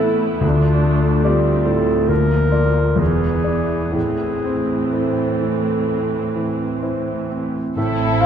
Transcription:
Already playing: cello section A2, grand piano E3 E4 E5, viola section E4, clarinet A4
0.00 grand piano A3, viola section B3
0.41 grand piano D2, cello section D2, double bass section D2, viola section A3 D4, clarinet F4
0.84 grand piano A3
1.24 viola section G3 C4, grand piano F4 D5, clarinet G4
1.65 grand piano A2, clarinet A4
2.08 grand piano D2, viola section F3 A#3, clarinet A#4
2.51 viola section F3, grand piano F4 D5
2.96 double bass section E1, grand piano E2, cello section E2, viola section E3 B3, clarinet G#4
3.44 viola section B3, grand piano E4 D5
3.92 double bass section A1, grand piano A2, cello section A2, viola section E3 C4, clarinet G#4
4.44 grand piano C4
4.93 grand piano E4 C5, clarinet A4
5.41 grand piano E3
5.87 grand piano C4
6.36 grand piano E3
6.82 grand piano E4 C5
7.32 grand piano C4
7.76 double bass section A1, cello section A2, timpani A2, grand piano A2, viola section C4, violin section E4 A4, clarinet C5, oboe E5
8.20 grand piano C4 F4 F5, flute F5

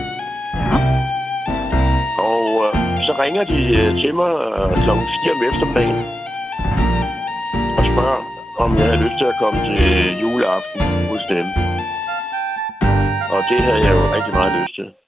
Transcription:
Already playing: violin F#5
0.19 violin G#5
0.53 upright bass A1, upright piano A1
0.60 upright piano A#1, upright bass A#1
0.65 upright piano B1, upright bass B1
0.71 upright piano C2 C3 G3 A#3 E4, upright bass C2, string section A#3 C4 E4, violin G5
1.46 upright piano G1 G2 C3 G3 A#3 E4, upright bass G1, string section A#3 C4 E4, violin A5
1.71 upright piano C2 C3 G3 A#3 E4, upright bass C2, string section A#3 C4 E4, violin A#5
2.47 violin A5
2.72 upright piano F2 C3 F3 A#3 F4, upright bass F2, string section A#3 C4 F4, violin G5
2.97 violin F5
3.48 upright piano C2 C3 F3 A#3 F4, upright bass C2, string section A#3 C4 F4
3.74 upright piano F2 C3 F3 A3 F4, upright bass F2, string section A3 C4 F4
4.57 upright bass G1, upright piano G1
4.63 upright piano G#1, upright bass G#1
4.69 upright piano A1, upright bass A1
4.74 upright piano A#1 A#2 D3 F3 A#3 F4, upright bass A#1, string section A#3 D4 F4, violin A5
5.00 violin A#5
5.50 upright piano F1 F2 D3 F3 A#3 F4, upright bass F1, string section A#3 D4 F4
5.75 upright piano A#1 A#2 D3 F3 A#3 F4, upright bass A#1, string section A#3 D4 F4, violin G5
6.01 violin F5
6.26 violin G5
6.52 violin A5
6.59 upright piano G1, upright bass G1
6.65 upright piano G#1, upright bass G#1
6.71 upright piano A1, upright bass A1
6.77 upright bass A#1, upright piano A#1 A#2 D3 G3 A#3 G4, string section A#3 D4 G4, violin A#5
7.02 violin G5
7.27 violin A#5
7.52 upright piano A#1 A#2 D3 G3 A#3 G4, upright bass A#1, string section A#3 D4 G4
7.77 upright piano A#1 A#2 D3 G3 A#3 G4, upright bass A#1, string section A#3 D4 G4
8.59 upright piano C2, upright bass C2
8.65 upright piano C#2, upright bass C#2
8.71 upright piano D2, upright bass D2
8.77 upright piano D#2 D#3 F3 A#3 F4, upright bass D#2, string section A#3 D#4 F4, violin F5
9.03 violin G5
9.52 upright piano A#1 A#2 D#3 F3 A#3 F4, upright bass A#1, string section A#3 D#4 F4
9.76 upright bass D#2, upright piano D#2 D#3 F3 A#3 F4, string section A#3 D#4 F4, violin F5
10.01 violin D#5
10.77 upright piano F2 D3 F3 A#3 F4, upright bass F2, string section A#3 D4 F4, violin D5
11.14 violin F5
11.28 violin G5
11.55 upright bass F2, upright piano F2 D3 F3 A#3 F4, string section A#3 D4 F4
11.79 violin A5
12.08 bandoneon F5
12.33 bandoneon G5
12.57 bandoneon A5
12.81 upright piano G1 G2 D3 G3 A#3 G4, upright bass G1, bandoneon G5, violin A#5
13.21 bandoneon F5
13.33 bandoneon G5
13.57 upright piano D2 D3 G3 A#3 G4, upright bass D2
13.71 bandoneon A#4
13.82 upright piano G1 G2 D3 G3 A#3 G4, upright bass G1, bandoneon D5
14.20 bandoneon F5
14.32 upright piano D2 D3 G3 A#3 G4, upright bass D2, bandoneon G5, violin A#5

